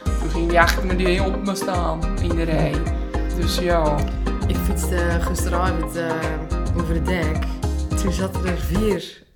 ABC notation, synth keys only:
X:1
M:4/4
L:1/16
Q:"Swing 16ths" 1/4=107
K:Ab
V:1 name="Synth keys"
[G,B,CE]3 [G,B,CE]3 [G,B,CE]2 [G,B,CE] z2 [G,B,CE] z2 [G,B,CE] z | [G,B,CE]3 [G,B,CE]3 [G,B,CE]2 [G,B,CE] z2 [G,B,CE] z2 [G,B,CE] z | [F,A,CE]3 [F,A,CE]3 [F,A,CE]2 [F,A,CE] z2 [F,A,CE] z2 [F,A,CE] z | [F,A,CE]3 [F,A,CE]3 [F,A,CE]2 [F,A,CE] z2 [F,A,CE] z2 [F,A,CE] z |]